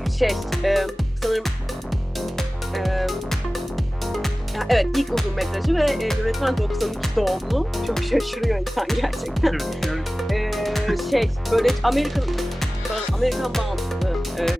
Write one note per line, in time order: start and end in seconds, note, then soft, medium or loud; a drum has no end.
0.00 0.17 F1 loud
0.06 kick loud
0.06 closed hi-hat medium
0.06 ride medium
0.19 0.40 F2 medium
0.29 0.42 G#3 medium
0.29 0.42 F4 medium
0.29 0.42 A#4 loud
0.29 open hi-hat loud
0.29 ride medium
0.42 0.64 G#1 medium
0.42 closed hi-hat medium
0.42 ride soft
0.53 0.73 F4 medium
0.53 kick loud
0.53 snare loud
0.53 clap loud
0.53 closed hi-hat medium
0.53 ride medium
0.65 snare soft
0.76 1.42 G#4 medium
0.76 snare soft
0.76 open hi-hat loud
0.76 ride medium
0.89 cross-stick medium
0.89 closed hi-hat medium
0.99 kick loud
0.99 closed hi-hat medium
0.99 ride medium
1.22 cross-stick medium
1.22 clap soft
1.22 open hi-hat loud
1.22 ride medium
1.35 closed hi-hat medium
1.46 kick loud
1.46 snare loud
1.46 clap loud
1.46 closed hi-hat medium
1.46 ride medium
1.59 1.67 F1 medium
1.69 1.80 F1 loud
1.69 cross-stick medium
1.69 open hi-hat loud
1.69 ride medium
1.82 1.91 F1 medium
1.82 closed hi-hat medium
1.92 2.14 F1 loud
1.92 kick loud
1.92 closed hi-hat medium
1.92 ride medium
2.15 2.50 F1 loud
2.15 2.28 G#3 medium
2.15 2.28 F4 medium
2.15 2.28 C5 loud
2.15 open hi-hat loud
2.15 ride medium
2.28 closed hi-hat medium
2.28 ride soft
2.39 2.60 C5 medium
2.39 kick loud
2.39 snare loud
2.39 clap loud
2.39 closed hi-hat medium
2.39 ride medium
2.52 2.84 F2 medium
2.62 2.70 A#4 medium
2.62 snare medium
2.62 open hi-hat loud
2.62 ride medium
2.75 2.82 A#4 medium
2.75 cross-stick medium
2.75 closed hi-hat medium
2.75 ride soft
2.85 3.07 F2 loud
2.85 kick loud
2.85 closed hi-hat soft
2.85 ride medium
2.98 snare medium
3.09 3.19 F1 medium
3.09 3.29 G#4 medium
3.09 snare soft
3.09 open hi-hat loud
3.09 ride medium
3.21 3.30 F1 medium
3.21 closed hi-hat medium
3.32 3.53 G#1 medium
3.32 kick loud
3.32 snare loud
3.32 clap loud
3.32 closed hi-hat soft
3.32 ride medium
3.45 3.51 F4 medium
3.55 3.66 F1 loud
3.55 3.63 F4 medium
3.55 cross-stick medium
3.55 open hi-hat loud
3.55 ride medium
3.68 3.89 F1 loud
3.68 closed hi-hat medium
3.78 kick loud
3.78 closed hi-hat soft
3.78 ride medium
3.91 4.12 F2 medium
4.02 4.14 G#3 medium
4.02 4.14 F4 medium
4.02 4.14 A#4 loud
4.02 open hi-hat loud
4.02 ride medium
4.14 4.36 G#1 loud
4.14 4.21 G#4 medium
4.14 closed hi-hat medium
4.14 ride soft
4.25 4.33 G#4 medium
4.25 kick loud
4.25 snare loud
4.25 clap loud
4.25 closed hi-hat soft
4.25 ride medium
4.38 4.82 G#1 loud
4.38 snare soft
4.48 snare soft
4.48 open hi-hat loud
4.48 ride medium
4.61 cross-stick medium
4.61 closed hi-hat medium
4.71 kick loud
4.71 closed hi-hat medium
4.71 ride medium
4.84 4.91 F4 medium
4.95 5.03 F4 medium
4.95 cross-stick medium
4.95 clap soft
4.95 open hi-hat loud
4.95 ride medium
5.07 5.39 F1 medium
5.07 closed hi-hat medium
5.18 kick loud
5.18 snare loud
5.18 clap loud
5.18 closed hi-hat soft
5.18 ride medium
5.41 5.63 F2 loud
5.41 cross-stick medium
5.41 open hi-hat loud
5.41 ride medium
5.54 closed hi-hat medium
5.64 5.86 F1 loud
5.64 kick loud
5.64 closed hi-hat medium
5.64 ride medium
5.88 6.22 F1 loud
5.88 6.00 G#3 medium
5.88 6.00 F4 medium
5.88 6.00 C5 loud
5.88 open hi-hat loud
5.88 ride medium
6.00 closed hi-hat medium
6.00 ride soft
6.11 6.32 C5 medium
6.11 kick loud
6.11 snare loud
6.11 clap loud
6.11 closed hi-hat soft
6.11 ride medium
6.24 6.56 F2 medium
6.34 6.42 A#4 medium
6.34 snare medium
6.34 open hi-hat loud
6.34 ride medium
6.47 6.54 A#4 medium
6.47 cross-stick medium
6.47 closed hi-hat medium
6.47 ride soft
6.57 6.79 F2 loud
6.57 kick loud
6.57 closed hi-hat soft
6.57 ride medium
6.70 7.04 G#4 medium
6.70 snare medium
6.81 6.91 F1 medium
6.81 snare soft
6.81 open hi-hat loud
6.81 ride medium
6.93 7.02 F1 medium
6.93 closed hi-hat medium
7.04 7.25 G#1 medium
7.04 kick loud
7.04 snare loud
7.04 clap loud
7.04 closed hi-hat soft
7.04 ride medium
7.27 7.38 F1 loud
7.27 cross-stick medium
7.27 open hi-hat loud
7.27 ride medium
7.40 7.61 F1 loud
7.40 closed hi-hat medium
7.50 kick loud
7.50 closed hi-hat medium
7.50 ride medium
7.63 7.84 F2 medium
7.74 7.86 G#3 medium
7.74 7.86 F4 medium
7.74 7.86 A#4 loud
7.74 open hi-hat loud
7.74 ride medium
7.86 8.08 G#1 loud
7.86 closed hi-hat medium
7.86 ride soft
7.97 8.18 F4 medium
7.97 kick loud
7.97 snare loud
7.97 clap loud
7.97 closed hi-hat medium
7.97 ride medium
8.10 snare soft
8.20 8.86 G#4 medium
8.20 snare soft
8.20 open hi-hat loud
8.20 ride medium
8.33 cross-stick medium
8.33 closed hi-hat medium
8.43 kick loud
8.43 closed hi-hat medium
8.43 ride medium
8.67 cross-stick medium
8.67 clap soft
8.67 open hi-hat loud
8.67 ride medium
8.79 closed hi-hat medium
8.90 kick loud
8.90 snare loud
8.90 clap loud
8.90 closed hi-hat soft
8.90 ride medium
9.03 9.12 F1 loud
9.13 9.24 F1 loud
9.13 cross-stick medium
9.13 open hi-hat loud
9.13 ride medium
9.26 9.35 F1 loud
9.26 closed hi-hat medium
9.36 9.58 F1 loud
9.36 kick loud
9.36 closed hi-hat medium
9.36 ride medium
9.60 9.94 F1 loud
9.60 9.72 G#3 medium
9.60 9.72 F4 medium
9.60 9.72 C5 loud
9.60 open hi-hat loud
9.60 ride medium
9.72 closed hi-hat medium
9.72 ride soft
9.83 10.04 C5 medium
9.83 kick loud
9.83 snare loud
9.83 clap loud
9.83 closed hi-hat medium
9.83 ride medium
9.96 10.28 F2 medium
10.06 10.14 A#4 medium
10.06 open hi-hat loud
10.06 ride medium
10.19 10.26 A#4 medium
10.19 cross-stick medium
10.19 snare soft
10.19 closed hi-hat medium
10.29 10.51 F2 medium
10.29 kick loud
10.29 snare soft
10.29 closed hi-hat medium
10.29 ride medium
10.53 10.63 F1 loud
10.53 10.73 G#4 medium
10.53 snare loud
10.53 open hi-hat medium
10.53 ride medium
10.65 10.74 F1 medium
10.65 snare loud
10.65 closed hi-hat medium
10.65 ride medium
10.76 10.98 G#1 medium
10.76 kick loud
10.76 snare loud
10.76 clap loud
10.76 closed hi-hat medium
10.76 ride medium
10.89 10.95 F4 medium
10.99 11.10 F1 loud
10.99 11.07 F4 medium
10.99 cross-stick medium
10.99 open hi-hat medium
10.99 ride medium
11.12 11.33 F1 loud
11.12 closed hi-hat medium
11.22 kick loud
11.22 closed hi-hat medium
11.22 ride medium
11.35 11.56 F2 medium
11.45 11.58 G#3 medium
11.45 11.59 F4 medium
11.45 11.59 A#4 loud
11.45 open hi-hat loud
11.45 ride medium
11.58 11.80 G#1 medium
11.58 11.65 G#4 medium
11.58 closed hi-hat medium
11.58 ride soft
11.69 11.77 G#4 medium
11.69 kick loud
11.69 snare loud
11.69 clap loud
11.69 closed hi-hat medium
11.69 ride medium
11.82 12.26 F1 medium
11.82 snare soft
11.92 snare medium
11.92 open hi-hat loud
11.92 ride medium
11.99 snare medium
11.99 ride medium
12.05 cross-stick medium
12.05 snare medium
12.05 closed hi-hat medium
12.05 ride medium
12.10 snare medium
12.10 ride medium
12.15 kick loud
12.15 snare medium
12.15 closed hi-hat medium
12.15 ride medium
12.15 reverse cymbal medium
12.22 snare medium
12.22 ride medium
12.28 12.60 F1 loud
12.28 12.35 F4 medium
12.28 snare medium
12.28 ride medium
12.34 snare medium
12.34 ride medium
12.39 12.47 F4 medium
12.39 cross-stick medium
12.39 snare loud
12.39 clap soft
12.39 open hi-hat loud
12.39 ride medium
12.51 snare loud
12.51 closed hi-hat medium
12.51 ride medium
12.62 12.84 G#1 loud
12.62 kick loud
12.62 snare loud
12.62 clap loud
12.62 closed hi-hat medium
12.62 ride medium
12.75 ride medium
12.85 cross-stick medium
12.85 snare loud
12.85 open hi-hat loud
12.85 ride medium
12.98 closed hi-hat medium
13.08 13.30 F1 medium
13.08 kick loud
13.08 closed hi-hat medium
13.08 crash medium
13.08 ride medium
13.32 13.66 F1 loud
13.32 13.45 G#3 medium
13.32 13.45 F4 medium
13.32 13.45 C5 loud
13.32 open hi-hat loud
13.32 ride medium
13.45 closed hi-hat medium
13.45 ride soft
13.55 13.76 C5 medium
13.55 kick loud
13.55 snare loud
13.55 clap loud
13.55 closed hi-hat medium
13.55 ride medium
13.68 14.00 F2 loud
13.78 13.86 A#4 medium
13.78 snare medium
13.78 open hi-hat loud
13.78 ride medium
13.91 13.98 A#4 medium
13.91 cross-stick medium
13.91 closed hi-hat medium
13.91 ride soft
14.01 14.23 F2 medium
14.01 kick loud
14.01 closed hi-hat medium
14.01 ride medium
14.14 14.48 G#4 medium
14.14 snare medium
14.25 14.36 F1 medium
14.25 snare soft
14.25 open hi-hat loud
14.25 ride medium
14.38 14.46 F1 loud
14.38 closed hi-hat medium
14.48 14.57 G#1 medium
14.48 kick loud
14.48 snare loud
14.48 clap loud
14.48 closed hi-hat medium
14.48 ride medium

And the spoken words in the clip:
şey e, sanırım e, evet ilk uzun metrajı ve e, yönetmen 93 doğumlu. Çok şaşırıyor insan gerçekten. Evet, yani... e, şey böyle Amerikan Amerikan bağımsızı e,